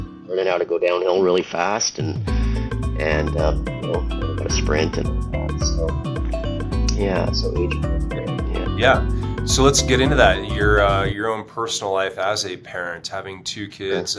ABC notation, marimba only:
X:1
M:4/4
L:1/16
Q:"Swing 16ths" 1/4=108
K:Dmix
V:1 name="Marimba"
z16 | [A,B,CG] z2 [A,B,CG] z2 [F,CDE] z [F,CDE] z2 [F,CDE] z [F,CDE] z2 | [G,A,B,F] z2 [G,A,B,F] z2 [F,CDE] z [F,CDE] z2 [F,CDE] z2 [F,CDE] z | [A,B,CG] z2 [A,B,CG] z2 [F,CDE] z [F,CDE] z2 [F,CDE] z [F,CDE] z2 |
[G,A,B,F] z2 [G,A,B,F] z2 [F,CDE] z [F,CDE] z2 [F,CDE] z2 [F,CDE] z |]